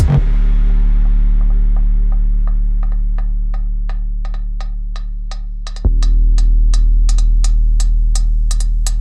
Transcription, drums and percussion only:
0.08 mid tom soft
0.10 mid tom medium
0.12 mid tom medium
0.14 mid tom medium
0.34 closed hi-hat medium
0.70 closed hi-hat medium
1.05 closed hi-hat medium
1.41 closed hi-hat medium
1.50 closed hi-hat soft
1.76 closed hi-hat medium
2.12 closed hi-hat medium
2.47 closed hi-hat medium
2.83 closed hi-hat medium
2.92 closed hi-hat soft
3.18 closed hi-hat medium
3.54 closed hi-hat medium
3.89 closed hi-hat medium
4.25 closed hi-hat medium
4.34 closed hi-hat soft
4.61 closed hi-hat medium
4.96 closed hi-hat medium
5.31 closed hi-hat medium
5.67 closed hi-hat medium
5.76 closed hi-hat soft
6.03 closed hi-hat medium
6.38 closed hi-hat medium
6.74 closed hi-hat medium
7.09 closed hi-hat medium
7.18 closed hi-hat soft
7.44 closed hi-hat medium
7.80 closed hi-hat medium
8.15 closed hi-hat medium
8.51 closed hi-hat medium
8.60 closed hi-hat soft
8.87 closed hi-hat medium

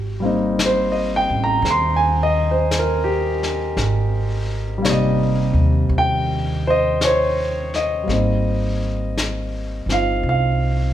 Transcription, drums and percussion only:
0.59 brush sweep soft
0.59 snare soft
0.59 hi-hat pedal medium
1.65 brush sweep soft
1.65 snare soft
2.71 brush sweep soft
2.71 snare soft
2.71 hi-hat pedal soft
3.43 snare soft
3.77 brush sweep soft
3.77 snare soft
4.85 brush sweep soft
4.85 snare soft
4.85 hi-hat pedal soft
5.93 brush sweep soft
7.01 brush sweep soft
7.01 snare soft
7.01 hi-hat pedal soft
7.74 snare soft
8.09 brush sweep soft
8.09 snare soft
9.18 brush sweep soft
9.18 snare soft
9.18 hi-hat pedal soft
9.89 snare soft
10.25 brush sweep soft

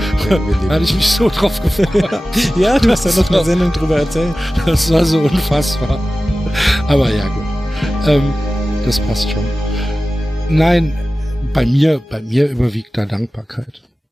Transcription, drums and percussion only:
0.13 kick medium
0.13 ride medium
0.52 kick medium
0.90 snare loud
0.90 ride medium
0.90 tambourine medium
1.67 kick loud
1.67 ride medium
2.44 snare loud
2.44 ride medium
2.44 tambourine medium
2.82 kick loud
3.21 kick loud
3.21 ride medium
3.97 snare loud
3.97 ride medium
3.97 tambourine medium
4.74 kick loud
4.74 ride medium
5.51 snare loud
5.51 ride medium
5.51 tambourine medium
5.90 kick loud
6.28 kick loud
6.28 ride medium
6.67 kick loud
7.05 snare loud
7.05 ride medium
7.05 tambourine medium
7.82 snare loud

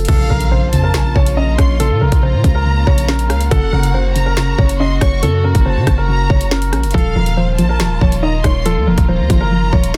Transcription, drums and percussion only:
0.05 kick loud
0.05 closed hi-hat medium
0.05 crash loud
0.08 closed hi-hat medium
0.12 closed hi-hat soft
0.41 closed hi-hat medium
0.73 closed hi-hat medium
0.94 snare loud
0.94 closed hi-hat medium
1.16 kick loud
1.26 closed hi-hat medium
1.58 kick loud
1.58 cross-stick medium
1.58 closed hi-hat medium
1.80 closed hi-hat medium
2.12 kick medium
2.12 closed hi-hat medium
2.44 kick loud
2.44 closed hi-hat medium
2.87 kick loud
2.98 closed hi-hat medium
3.09 snare loud
3.19 closed hi-hat medium
3.30 cross-stick medium
3.30 closed hi-hat medium
3.41 closed hi-hat medium
3.51 kick loud
3.51 closed hi-hat medium
3.83 closed hi-hat medium
4.16 closed hi-hat medium
4.37 snare loud
4.37 closed hi-hat medium
4.58 kick loud
4.69 closed hi-hat medium
5.01 kick medium
5.01 cross-stick medium
5.01 closed hi-hat medium
5.23 closed hi-hat medium
5.55 kick medium
5.55 closed hi-hat medium
5.87 kick medium
5.87 cross-stick loud
5.87 closed hi-hat medium
6.30 kick loud
6.41 closed hi-hat medium
6.51 snare loud
6.62 closed hi-hat medium
6.73 cross-stick medium
6.73 closed hi-hat medium
6.83 closed hi-hat medium
6.91 kick loud
6.91 closed hi-hat medium
6.98 closed hi-hat soft
7.26 closed hi-hat medium
7.58 closed hi-hat medium
7.80 snare loud
7.80 closed hi-hat medium
8.01 kick loud
8.12 closed hi-hat medium
8.44 kick loud
8.44 cross-stick medium
8.44 closed hi-hat medium
8.66 closed hi-hat medium
8.98 kick loud
8.98 closed hi-hat medium
9.30 kick medium
9.30 closed hi-hat medium
9.73 kick loud
9.84 closed hi-hat medium
9.94 snare loud

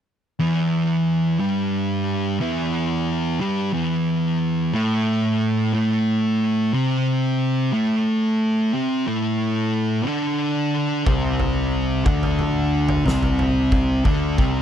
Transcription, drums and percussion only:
11.06 kick medium
11.06 floor tom medium
11.39 floor tom medium
12.06 kick loud
12.06 floor tom medium
12.23 floor tom medium
12.39 floor tom medium
12.39 mid tom medium
12.88 floor tom medium
13.06 snare medium
13.06 floor tom medium
13.23 floor tom medium
13.39 floor tom medium
13.72 kick loud
13.72 floor tom medium
14.05 kick loud
14.05 floor tom medium
14.38 kick loud

